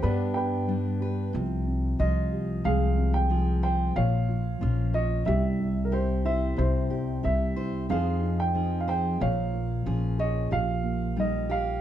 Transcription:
Already playing: steel-string acoustic guitar G4
0.02 steel-string acoustic guitar G2 G3 B3 D4, upright bass G2, felt piano B3 G4, upright piano D4 B4
0.34 felt piano B3, upright piano B4 G5
0.68 steel-string acoustic guitar G3 D4, felt piano D4
1.01 felt piano G4, steel-string acoustic guitar B4
1.33 upright bass C2, steel-string acoustic guitar C3, felt piano F3
1.67 felt piano C4
1.99 upright bass C2, steel-string acoustic guitar F3 F4, felt piano F4, upright piano D#5
2.32 felt piano G4
2.64 upright bass C2, steel-string acoustic guitar C3, felt piano G#3, upright piano G#4 F5
2.98 felt piano C4
3.14 upright piano G5
3.30 steel-string acoustic guitar F3 G#4, felt piano F4
3.63 steel-string acoustic guitar C5, upright piano G5
3.96 upright bass A#1, steel-string acoustic guitar A#2, felt piano F3, upright piano C#5 F5
4.28 felt piano F3
4.61 upright bass A#1, steel-string acoustic guitar F3 F4, felt piano C#4
4.93 felt piano F4, steel-string acoustic guitar C#5, upright piano D#5
5.25 upright bass C2, steel-string acoustic guitar C3, felt piano G3 E4, upright piano G4 E5
5.60 felt piano G3
5.85 upright piano A#4
5.92 felt piano C4, steel-string acoustic guitar E4 G4, upright piano C5
6.24 felt piano E4, steel-string acoustic guitar C5, upright piano E5
6.57 upright bass C2, steel-string acoustic guitar C3, felt piano C4, upright piano E4 C5
6.90 felt piano G3, steel-string acoustic guitar G4
7.23 upright bass C2, felt piano C4, steel-string acoustic guitar E4 G4, upright piano E5
7.56 felt piano E4, steel-string acoustic guitar C5
7.89 steel-string acoustic guitar F2 F3 D#4 G#4 C5, upright bass F2, felt piano C4 G#4, upright piano G#4 F5
8.22 felt piano C4
8.40 upright piano G5
8.55 steel-string acoustic guitar F3 G#4, felt piano D#4
8.80 upright piano F5
8.88 felt piano G#4, steel-string acoustic guitar C5, upright piano G5
9.20 upright bass A#1, steel-string acoustic guitar A#2, felt piano F3, upright piano C#5 F5
9.53 felt piano A#3
9.86 upright bass A#1, steel-string acoustic guitar F3 G#4, felt piano C#4
10.18 felt piano G#4, steel-string acoustic guitar C#5, upright piano D#5
10.51 upright bass A#1, steel-string acoustic guitar A#2, felt piano F3 G4, upright piano F5
10.83 felt piano A#3
11.16 steel-string acoustic guitar G3 F4, felt piano D#4, upright piano D#5
11.49 felt piano G4, steel-string acoustic guitar G4, upright piano F5

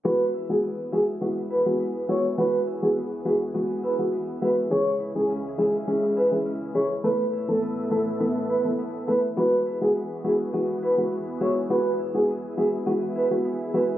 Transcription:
0.05 analog synth pad E2 E3 B3 F#4 G#4, synth pluck E3 G#3 B3 F#4, clean electric guitar E3, soft synth lead B4
0.34 clean electric guitar E4
0.49 synth pluck E3 G#3 B3 F#4, soft synth lead G#4
0.63 clean electric guitar B3
0.92 synth pluck E3 G#3 B3 F#4, clean electric guitar E4, soft synth lead G#4
1.21 synth pluck E3 G#3 B3 F#4, clean electric guitar B3
1.51 clean electric guitar E4, soft synth lead B4
1.66 synth pluck E3 G#3 B3 F#4
1.80 clean electric guitar B3
2.08 synth pluck E3 G#3 B3 F#4, clean electric guitar E4, soft synth lead C#5
2.38 synth pluck E3 G#3 B3 F#4, clean electric guitar E3, soft synth lead B4
2.67 clean electric guitar E4
2.82 synth pluck E3 G#3 B3 F#4, soft synth lead G#4
2.96 clean electric guitar B3
3.25 synth pluck E3 G#3 B3 F#4, clean electric guitar E4, soft synth lead G#4
3.54 synth pluck E3 G#3 B3 F#4, clean electric guitar B3
3.84 clean electric guitar E4, soft synth lead B4
3.99 synth pluck E3 G#3 B3 F#4
4.13 clean electric guitar B3
4.42 synth pluck E3 G#3 B3 F#4, clean electric guitar E4, soft synth lead B4
4.71 analog synth pad C#2 C#3 G#3 E4 G#4, clean electric guitar C#3, synth pluck E3 G#3 C#4 G#4, soft synth lead C#5
5.00 clean electric guitar E4
5.15 synth pluck E3 G#3 C#4 G#4, soft synth lead G#4
5.29 clean electric guitar C#4
5.58 synth pluck E3 G#3 C#4 G#4, clean electric guitar E4, soft synth lead G#4
5.87 synth pluck E3 G#3 C#4 G#4, clean electric guitar C#4
6.16 clean electric guitar E4, soft synth lead B4
6.32 synth pluck E3 G#3 C#4 G#4
6.46 clean electric guitar C#4
6.74 synth pluck E3 G#3 C#4 G#4, clean electric guitar E4, soft synth lead C#5
7.04 analog synth pad A2 E3 B3 A4 E5, synth pluck E3 A3 B3 A4, clean electric guitar A3, soft synth lead B4
7.33 clean electric guitar E4
7.48 synth pluck E3 A3 B3 A4, soft synth lead A4
7.62 clean electric guitar B3
7.91 synth pluck E3 A3 B3 A4, clean electric guitar E4, soft synth lead A4
8.20 synth pluck E3 A3 B3 A4, clean electric guitar B3
8.50 clean electric guitar E4, soft synth lead B4
8.65 synth pluck E3 A3 B3 A4
8.79 clean electric guitar B3
9.07 synth pluck E3 A3 B3 A4, clean electric guitar E4, soft synth lead B4
9.37 analog synth pad E2 B3 F#4 G#4, synth pluck E3 G#3 B3 F#4, clean electric guitar E3, soft synth lead B4
9.66 clean electric guitar E4
9.81 synth pluck E3 G#3 B3 F#4, soft synth lead G#4
9.95 clean electric guitar B3
10.24 synth pluck E3 G#3 B3 F#4, clean electric guitar E4, soft synth lead G#4
10.53 synth pluck E3 G#3 B3 F#4, clean electric guitar B3
10.83 clean electric guitar E4, soft synth lead B4
10.98 synth pluck E3 G#3 B3 F#4
11.12 clean electric guitar B3
11.41 synth pluck E3 G#3 B3 F#4, clean electric guitar E4, soft synth lead C#5
11.70 synth pluck E3 G#3 B3 F#4, clean electric guitar E3, analog synth pad E4, soft synth lead B4
11.99 clean electric guitar E4
12.14 synth pluck E3 G#3 B3 F#4, soft synth lead G#4
12.28 clean electric guitar B3
12.57 synth pluck E3 G#3 B3 F#4, clean electric guitar E4, soft synth lead G#4
12.86 synth pluck E3 G#3 B3 F#4, clean electric guitar B3
13.16 clean electric guitar E4, soft synth lead B4
13.31 synth pluck E3 G#3 B3 F#4
13.45 clean electric guitar B3
13.74 synth pluck E3 G#3 B3 F#4, clean electric guitar E4, soft synth lead B4

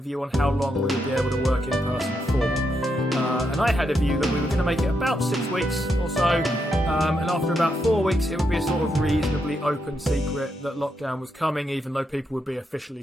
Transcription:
0.33 fingered electric bass G1, fm electric piano G2 B3 D4 G4 B4, analog synth pad D3 G3 B3 G4, kick, closed hi-hat
0.62 closed hi-hat
0.75 fingered electric bass G2, fm electric piano B3 D4 G4 A#4
0.83 fm electric piano B4
0.90 snare, closed hi-hat
1.16 fingered electric bass G1, grand piano B4, closed hi-hat
1.32 closed hi-hat
1.45 kick, closed hi-hat
1.71 fingered electric bass G1, fm electric piano B3 D4 G4 B4, grand piano D5, closed hi-hat
2.00 fingered electric bass G2, grand piano E5, snare, closed hi-hat
2.28 fingered electric bass C2, fm electric piano C3 C4 E4 G4 C5, analog synth pad E3 C4, kick, closed hi-hat
2.41 fingered electric bass B1, grand piano D5
2.56 fingered electric bass C2, closed hi-hat
2.83 grand piano C5, closed hi-hat
2.98 fingered electric bass C3, fm electric piano C4 E4 G4 A4
3.12 snare, closed hi-hat
3.39 fingered electric bass C2, closed hi-hat
3.54 closed hi-hat
3.67 kick, closed hi-hat
3.95 fingered electric bass E2, kick, closed hi-hat
4.09 fm electric piano C4 E4 G4 C5
4.22 fingered electric bass C2, snare, closed hi-hat
4.51 fingered electric bass A#1, kick, closed hi-hat
4.78 fingered electric bass B1, fm electric piano B2 B3 D4 G4 B4, analog synth pad D3 B3, kick, closed hi-hat
5.07 closed hi-hat
5.19 fingered electric bass B2, fm electric piano B3 D4 G4 B4
5.34 snare, closed hi-hat
5.61 fingered electric bass B1, grand piano B4, closed hi-hat
5.76 closed hi-hat
5.90 kick, closed hi-hat
6.16 fingered electric bass B1, fm electric piano B3 D4 G4 A4, grand piano D5, closed hi-hat
6.30 grand piano E5
6.44 fingered electric bass B2, grand piano D5, snare, closed hi-hat
6.71 fingered electric bass E2, fm electric piano E3 D4 E4 G4 B4, analog synth pad G3 E4, grand piano G5, kick, closed hi-hat
6.86 fingered electric bass D#2
7.01 fingered electric bass E2, closed hi-hat
7.29 closed hi-hat
7.42 fingered electric bass E3, fm electric piano D4 E4 G4 B4
7.56 snare, closed hi-hat
7.84 fingered electric bass E2, closed hi-hat
8.12 kick, closed hi-hat
8.39 fingered electric bass G2, fm electric piano A5, kick, closed hi-hat
8.53 fm electric piano D4 E4 G4 B4
8.67 fingered electric bass D2, fm electric piano G5, snare, closed hi-hat
8.81 high tom
8.95 fingered electric bass F#1, closed hi-hat, mid tom
9.09 closed hi-hat, floor tom
9.23 fingered electric bass G1, fm electric piano G2 B3 D4 G4 B4, analog synth pad D3 G3 B3 G4, kick, snare
10.06 fingered electric bass G1, fm electric piano G2 B3 D4 G4 B4, kick, crash

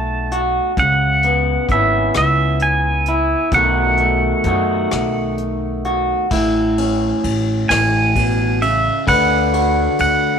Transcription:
Already playing: upright bass B1, clean electric guitar B2 A3 D#4 F#4, pedal steel guitar A5
0.31 clean electric guitar F#4, closed hi-hat
0.77 upright bass C#2, clean electric guitar C#3, pedal steel guitar F#5, kick, closed hi-hat
1.23 clean electric guitar B3, closed hi-hat
1.69 upright bass G#1, clean electric guitar B3 C#4, pedal steel guitar E5, kick, closed hi-hat
1.73 clean electric guitar E4
2.14 upright bass C#2, pedal steel guitar E5, cross-stick, closed hi-hat
2.59 pedal steel guitar G#5, closed hi-hat
3.06 clean electric guitar E4, closed hi-hat
3.52 upright bass B1, clean electric guitar B2 D#3 A3 D#4 F#4, pedal steel guitar F#5, kick, closed hi-hat
3.97 clean electric guitar A3, closed hi-hat
4.44 upright bass F#2, clean electric guitar A3 D#4 F#4, kick, closed hi-hat
4.91 upright bass B1, cross-stick, closed hi-hat
5.38 closed hi-hat
5.84 clean electric guitar F#4, closed hi-hat
6.31 upright bass A1, clean electric guitar A2 E4, kick, crash
6.78 clean electric guitar C#4, ride
7.24 upright bass A1, ride
7.69 upright bass A1, clean electric guitar A2, pedal steel guitar G#5, snare, ride
8.16 clean electric guitar B2, kick, ride
8.62 clean electric guitar C#3, pedal steel guitar E5, ride
9.07 upright bass D2, clean electric guitar D3 B4, pedal steel guitar F#5, kick, ride
9.53 clean electric guitar F#4, ride
9.99 upright bass D2, pedal steel guitar F#5, ride

